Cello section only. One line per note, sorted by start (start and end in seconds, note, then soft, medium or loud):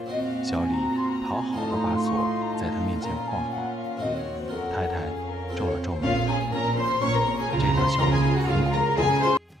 0.00 1.53 A#2 medium
1.57 3.00 A2 medium
3.03 4.02 A#2 medium
4.02 4.52 D#2 soft
4.52 5.80 F2 soft
6.02 6.46 A#2 medium
6.52 6.96 A#2 medium
7.01 7.45 A#2 medium
7.51 7.94 C#3 loud
8.00 8.43 C#3 medium
8.49 8.92 C#3 medium
8.98 9.37 C#3 medium